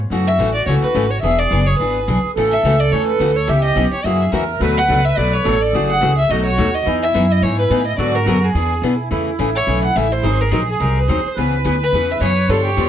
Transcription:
0.10 upright bass F#2, steel-string acoustic guitar C#3 E3 A3 C#4 F#4, accordion F#4
0.27 violin E5
0.38 upright bass A1, steel-string acoustic guitar C#3 E3 A3 C#4 F#4
0.54 violin D5
0.66 upright bass C#2, steel-string acoustic guitar C#3 E3 A3 C#4 F#4, violin C#5
0.82 violin B4, muted upright bass stroke
0.94 upright bass G#1, steel-string acoustic guitar C#3 E3 A3 C#4 F#4
1.10 violin C#5
1.22 upright bass E1, steel-string acoustic guitar E3 B3 D4 G#4, accordion G#4, violin E5
1.39 violin D5
1.51 upright bass F#1, steel-string acoustic guitar E3 B3 D4 G#4
1.66 violin C#5
1.79 upright bass G#1, steel-string acoustic guitar E3 B3 D4 G#4, violin B4
2.08 upright bass B1, steel-string acoustic guitar E3 B3 D4 G#4
2.23 muted upright bass stroke
2.36 upright bass A1, steel-string acoustic guitar C#3 E3 A3 C#4 F#4, accordion A4
2.52 violin E5
2.63 upright bass C#2, steel-string acoustic guitar C#3 E3 A3 C#4 F#4
2.80 violin D5
2.91 upright bass E2, steel-string acoustic guitar C#3 E3 A3 C#4 F#4, violin C#5
3.08 violin B4
3.19 upright bass D2, steel-string acoustic guitar C#3 E3 A3 C#4 F#4
3.36 violin C#5
3.47 upright bass C#2, steel-string acoustic guitar C#3 E3 B3 C#4 G4, accordion G4, violin E5
3.65 violin D#5
3.76 upright bass B1, steel-string acoustic guitar C#3 E3 B3 C#4 G4
3.91 violin C#5, muted upright bass stroke
4.04 upright bass F#2, steel-string acoustic guitar C#3 E3 A#3 C#4 F#4, accordion G#4, violin E5
4.32 upright bass E2, steel-string acoustic guitar C#3 E3 A#3 C#4 F#4, accordion A#4
4.60 upright bass D2, steel-string acoustic guitar B2 F#3 A3 D4 F#4, accordion B4
4.77 violin F#5
4.88 upright bass C#2, steel-string acoustic guitar B2 F#3 A3 D4 F#4
5.05 violin E5
5.17 upright bass B1, steel-string acoustic guitar B2 F#3 A3 D4 F#4, violin D5
5.33 violin C#5
5.44 upright bass A1, steel-string acoustic guitar B2 F#3 A3 D4 F#4, accordion A4
5.62 violin D5
5.73 upright bass F#1, steel-string acoustic guitar C#3 E3 A3 C#4 F#4, accordion G#4
5.90 violin F#5
6.01 upright bass C#2, steel-string acoustic guitar C#3 E3 A3 C#4 F#4
6.18 violin E5
6.29 upright bass B1, steel-string acoustic guitar B2 F#3 A3 D#4 F#4, accordion F#4, violin D#5
6.46 violin C#5
6.58 upright bass D#2, steel-string acoustic guitar B2 F#3 A3 D#4 F#4
6.74 violin D#5
6.85 upright bass E2, steel-string acoustic guitar E3 B3 D#4 G#4, accordion E4
7.02 violin E5
7.14 upright bass F#2, steel-string acoustic guitar E3 B3 D#4 G#4
7.32 violin D#5
7.42 upright bass G#2, steel-string acoustic guitar E3 B3 D#4 G#4, violin C#5
7.59 violin B4
7.70 upright bass A2, steel-string acoustic guitar E3 B3 D#4 G#4
7.87 violin D#5
7.98 upright bass G#2, steel-string acoustic guitar D3 F#3 B3 F#4 G#4, accordion F#4, violin D5
8.15 violin A#4
8.26 upright bass F#2, steel-string acoustic guitar D3 F#3 B3 F#4 G#4
8.44 violin G#4
8.53 upright bass E2, steel-string acoustic guitar E3 B3 D4 G#4, accordion G#4
8.82 upright bass B2, steel-string acoustic guitar E3 B3 D4 G#4, accordion E4
9.10 upright bass E2, steel-string acoustic guitar C#3 E3 A3 C#4 G#4, accordion E4
9.39 upright bass A1, steel-string acoustic guitar C#3 E3 A3 C#4 G#4
9.56 violin C#5
9.67 upright bass B1, steel-string acoustic guitar C#3 E3 A3 C#4 G#4
9.85 violin F#5
9.95 upright bass A1, steel-string acoustic guitar C#3 E3 A3 C#4 G#4, violin E5
10.12 violin C5
10.23 upright bass G#1, steel-string acoustic guitar D#3 F#3 C4 D#4 G#4, accordion G#4
10.41 violin A#4
10.51 upright bass A#1, steel-string acoustic guitar D#3 F#3 C4 D#4 G#4, violin A#4
10.70 violin G#4
10.80 upright bass C2, steel-string acoustic guitar D#3 F#3 C4 D#4 G#4, violin A#4
10.99 violin B4
11.08 upright bass D#2, steel-string acoustic guitar D#3 F#3 C4 D#4 G#4, violin C5
11.24 muted upright bass stroke
11.36 upright bass C#2, steel-string acoustic guitar C#3 E3 B3 C#4 G#4, accordion B4
11.64 upright bass D2, steel-string acoustic guitar C#3 E3 B3 C#4 G#4
11.83 violin B4
11.92 upright bass E2, steel-string acoustic guitar C#3 E3 B3 C#4 G#4
12.11 violin E5
12.20 upright bass F#2, steel-string acoustic guitar C#3 E3 B3 C#4 G#4, violin C#5
12.48 upright bass G2, steel-string acoustic guitar D3 F3 B3 D4 G4, violin A4, accordion C#5
12.66 violin G4
12.77 upright bass E2, steel-string acoustic guitar D3 F3 B3 D4 G4

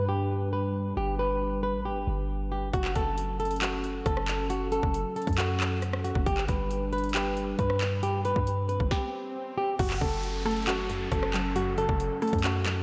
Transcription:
Already playing: 808-style bass G2, analog synth pad G3 D4 B4
0.09 nylon-string guitar G4
0.53 nylon-string guitar B4
0.97 808-style bass G1, nylon-string guitar G4
1.19 nylon-string guitar B4
1.63 nylon-string guitar B4
1.74 808-style bass A1
1.85 nylon-string guitar G4
1.91 808-style bass G1
2.07 808-style bass G1
2.52 nylon-string guitar G4
2.73 808-style bass F#1, analog synth pad F#3 C#4 A4, nylon-string guitar F#4, kick, closed hi-hat
2.85 clap
2.95 808-style bass F#1, nylon-string guitar A4, kick, closed hi-hat
3.18 closed hi-hat
3.40 nylon-string guitar A4, closed hi-hat
3.45 closed hi-hat
3.51 closed hi-hat
3.56 closed hi-hat
3.62 nylon-string guitar F#4, clap, closed hi-hat
3.84 closed hi-hat
4.06 808-style bass F#1, nylon-string guitar A4, kick, cross-stick, closed hi-hat
4.17 cross-stick
4.28 clap, closed hi-hat
4.50 nylon-string guitar F#4, closed hi-hat
4.72 nylon-string guitar A4, closed hi-hat
4.83 808-style bass F#1, kick
4.94 closed hi-hat
5.16 nylon-string guitar A4, closed hi-hat
5.22 closed hi-hat
5.27 808-style bass F#2, kick, closed hi-hat
5.33 closed hi-hat
5.38 nylon-string guitar F#4, clap, closed hi-hat
5.60 clap, closed hi-hat
5.82 cross-stick, closed hi-hat
5.93 cross-stick
6.04 nylon-string guitar F#4, closed hi-hat
6.15 808-style bass F#1, kick
6.26 808-style bass G1, analog synth pad G3 D4 B4, nylon-string guitar G4, kick, closed hi-hat
6.37 clap
6.48 808-style bass G1, nylon-string guitar B4, kick, closed hi-hat
6.71 closed hi-hat
6.93 nylon-string guitar B4, closed hi-hat
6.98 closed hi-hat
7.04 closed hi-hat
7.09 closed hi-hat
7.15 nylon-string guitar G4, clap, closed hi-hat
7.37 closed hi-hat
7.59 808-style bass G2, nylon-string guitar B4, kick, cross-stick, closed hi-hat
7.70 cross-stick
7.81 clap, closed hi-hat
8.03 nylon-string guitar G4, closed hi-hat, swell
8.25 nylon-string guitar B4, closed hi-hat
8.36 808-style bass G2, kick
8.47 closed hi-hat
8.69 nylon-string guitar B4, closed hi-hat
8.80 808-style bass G1, kick
8.91 nylon-string guitar G4, kick, snare
9.58 nylon-string guitar G4
9.79 808-style bass F#1, synth pluck F#2, analog synth pad F#3 C#4 A4, nylon-string guitar F#4, kick, closed hi-hat, downlifter
9.90 clap
10.01 808-style bass F#1, synth pluck C#3, nylon-string guitar A4, kick, closed hi-hat
10.23 closed hi-hat
10.46 synth pluck A3, nylon-string guitar A4, closed hi-hat
10.51 closed hi-hat
10.57 closed hi-hat
10.62 closed hi-hat
10.67 synth pluck C#4, nylon-string guitar F#4, clap, closed hi-hat
10.90 synth pluck F#2, closed hi-hat
11.12 808-style bass F#1, nylon-string guitar A4, kick, cross-stick, closed hi-hat
11.23 cross-stick
11.34 synth pluck F#3, clap, closed hi-hat
11.56 synth pluck F#2, nylon-string guitar F#4, closed hi-hat
11.78 synth pluck C#3, nylon-string guitar A4, closed hi-hat
11.89 808-style bass F#1, kick
12.00 closed hi-hat
12.22 synth pluck A3, nylon-string guitar A4, closed hi-hat
12.28 closed hi-hat
12.33 808-style bass F#2, kick, closed hi-hat
12.39 closed hi-hat
12.44 synth pluck C#4, nylon-string guitar F#4, clap, closed hi-hat
12.66 synth pluck F#2, clap, closed hi-hat

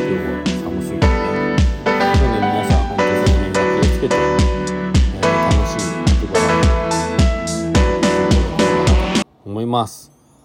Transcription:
Already playing: ambient pad D2 D3 F#3 B3 E4, grand piano F#3 D4 B4
0.46 snare
1.02 ambient pad G2 A3 B3 G4, grand piano G3 B3 A4, kick, snare
1.58 kick, snare
1.86 grand piano G3 B3 A4
2.00 grand piano G3 B3 G4
2.14 kick, snare
2.42 grand piano F#5
2.70 grand piano G5, kick, snare
2.98 ambient pad D2 F#3 E4, grand piano F#3 D4 B4 B5
3.26 kick, snare, closed hi-hat
3.54 grand piano F#3 D4 B4, closed hi-hat
3.82 kick, snare, closed hi-hat
4.10 grand piano F#3 D4 B4, closed hi-hat
4.39 kick, snare, closed hi-hat
4.67 closed hi-hat
4.94 kick, snare, closed hi-hat
5.23 ambient pad E2 E3 A3, grand piano E3 A3 E4 B4, closed hi-hat
5.51 kick, snare, closed hi-hat
5.79 open hi-hat
6.07 kick, snare, closed hi-hat
6.35 grand piano E3 A3 E4 A4, open hi-hat
6.49 grand piano E3 A3 E4 B4
6.63 kick, snare, closed hi-hat
6.91 grand piano A5, open hi-hat
7.19 grand piano E5, kick, snare, closed hi-hat
7.47 open hi-hat
7.75 ambient pad D2 D3 F#3 B3, grand piano F#3 D4 B4, kick, snare, closed hi-hat, riser
8.03 grand piano F#3 D4 B4, snare, open hi-hat
8.31 kick, snare, closed hi-hat
8.59 grand piano F#3 D4 B4, snare, open hi-hat
8.87 kick, snare, closed hi-hat
9.15 snare, open hi-hat

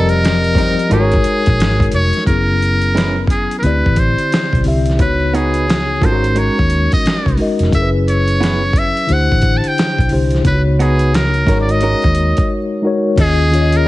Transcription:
Already playing: fingered electric bass F1, tine electric piano F3 C4 G4 A#4 D5, hollow-body jazz guitar G3 C4 D#4 A#4, muted trumpet A4
0.00 tine electric piano D#5
0.09 muted trumpet A#4, closed hi-hat
0.23 muted hollow-body jazz guitar stroke, snare, closed hi-hat
0.44 closed hi-hat
0.55 tine electric piano F3 C4 G4 A#4, hollow-body jazz guitar G3 C4 D#4 A#4, kick, closed hi-hat
0.60 tine electric piano D#5, snare
0.79 closed hi-hat
0.88 fingered electric bass G#1, tine electric piano G#3 D#4 F#4 A#4, hollow-body jazz guitar G#3 C#4 F#4 A#4, closed hi-hat
0.93 muted trumpet G#4, tine electric piano C5
1.00 tine electric piano C#5
1.12 kick, closed hi-hat
1.24 muted fingered electric bass stroke, closed hi-hat
1.46 fingered electric bass A#1, kick, closed hi-hat
1.59 fingered electric bass G#1, snare, closed hi-hat
1.80 kick, closed hi-hat
1.92 fingered electric bass F1, muted trumpet C#5, closed hi-hat
2.13 closed hi-hat
2.17 snare
2.25 fingered electric bass F#1, tine electric piano F#3 C#4 E4, muted trumpet A#4, kick, closed hi-hat
2.29 tine electric piano B3 G#4
2.62 closed hi-hat
2.82 closed hi-hat
2.95 hollow-body jazz guitar G#3 C#4 E4 B4, snare, closed hi-hat
3.27 muted trumpet G#4, kick, closed hi-hat
3.51 closed hi-hat
3.59 tine electric piano D3 C4, muted trumpet A#4, closed hi-hat
3.63 fingered electric bass D2, tine electric piano E4 G4 D5, muted trumpet B4
3.86 fingered electric bass A1, kick
3.96 muted trumpet C5, kick, closed hi-hat
4.19 closed hi-hat
4.32 snare, closed hi-hat
4.53 fingered electric bass B1, kick, closed hi-hat
4.63 fingered electric bass C2, tine electric piano D3 C4 E4 G4, open hi-hat
4.68 tine electric piano E5
4.86 closed hi-hat
4.90 snare
4.97 fingered electric bass C#2, tine electric piano C#3 B3 D#4 F#4, kick, closed hi-hat
5.01 muted trumpet B4, tine electric piano C#5
5.33 hollow-body jazz guitar B3 D#4 F#4 B4, muted trumpet G#4, closed hi-hat
5.54 closed hi-hat
5.67 muted hollow-body jazz guitar stroke, snare, closed hi-hat
6.00 fingered electric bass G#1, tine electric piano G#3 D#4 F#4 A#4, hollow-body jazz guitar G#3 C#4 F#4 A#4, kick, closed hi-hat
6.05 tine electric piano C#4, muted trumpet C5
6.24 closed hi-hat
6.35 hollow-body jazz guitar G#3 C#4 F#4 A#4, muted trumpet C#5, closed hi-hat
6.59 fingered electric bass D#2, kick
6.70 closed hi-hat
6.92 muted trumpet D#5, kick, closed hi-hat
7.05 muted fingered electric bass stroke, snare, closed hi-hat
7.26 fingered electric bass C2, kick, closed hi-hat
7.37 tine electric piano G#3 D#4 F#4 A#4, open hi-hat
7.42 tine electric piano D#5
7.59 fingered electric bass F1, closed hi-hat
7.63 snare
7.70 fingered electric bass F#1, tine electric piano F#3 C#4 E4 G#4, kick, closed hi-hat
7.75 muted trumpet E5
7.82 tine electric piano B4
8.08 muted trumpet C#5, closed hi-hat
8.28 closed hi-hat
8.40 hollow-body jazz guitar B3 E4 G#4 B4, snare, closed hi-hat
8.73 kick, closed hi-hat
8.78 muted trumpet E5
8.97 closed hi-hat
9.07 fingered electric bass D2, tine electric piano D3 D4 E4 G4, closed hi-hat
9.11 tine electric piano C5, muted trumpet F#5
9.32 fingered electric bass A1, kick
9.42 kick, closed hi-hat
9.57 muted trumpet A5
9.64 muted trumpet G5, closed hi-hat
9.78 snare, closed hi-hat
9.98 fingered electric bass B1, kick, closed hi-hat
10.09 fingered electric bass C2, tine electric piano D3 D4 E4 G4, open hi-hat
10.13 tine electric piano C5
10.31 closed hi-hat
10.35 snare
10.42 fingered electric bass C#2, tine electric piano C#3 B3 D#4 F4, kick, closed hi-hat
10.47 muted trumpet B4, tine electric piano C#5
10.53 tine electric piano F#4
10.79 hollow-body jazz guitar B3 D#4 F#4 B4, muted trumpet G#4, closed hi-hat
10.99 closed hi-hat
11.13 muted trumpet A#4, muted hollow-body jazz guitar stroke, snare, closed hi-hat
11.34 closed hi-hat
11.45 fingered electric bass G#1, tine electric piano G#3 D#4 F#4 A#4, hollow-body jazz guitar G#3 C#4 F#4 A#4, kick, closed hi-hat
11.50 tine electric piano C#5, snare
11.61 muted trumpet D5
11.69 muted trumpet D#5, closed hi-hat
11.81 hollow-body jazz guitar G#3 C#4 F#4 A#4, closed hi-hat
12.02 fingered electric bass D#2, kick, closed hi-hat
12.15 closed hi-hat
12.37 kick, closed hi-hat
12.82 tine electric piano G#3 D#4 F#4 A#4
12.87 tine electric piano C#5
13.15 fingered electric bass D#2, tine electric piano D#3 C#4 F4 G#4, kick, closed hi-hat, crash
13.21 muted trumpet G#4
13.50 tine electric piano D#3 C#4 F4 G#4, closed hi-hat
13.55 tine electric piano C#5
13.62 tine electric piano D#5
13.72 closed hi-hat
13.77 muted trumpet A#4

